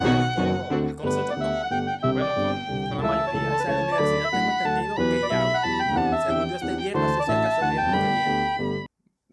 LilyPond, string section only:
\new Staff \with { instrumentName = "String section" } { \time 3/4 \key d \mixolydian \tempo 4 = 182 <b dis' fis'>8 r8 <b dis' fis'>8 r8 <c' d' fis'>8 r8 | \key g \major r2. | r2. | r2. |
r2. | r2. | r2. | r2. |
r2. | }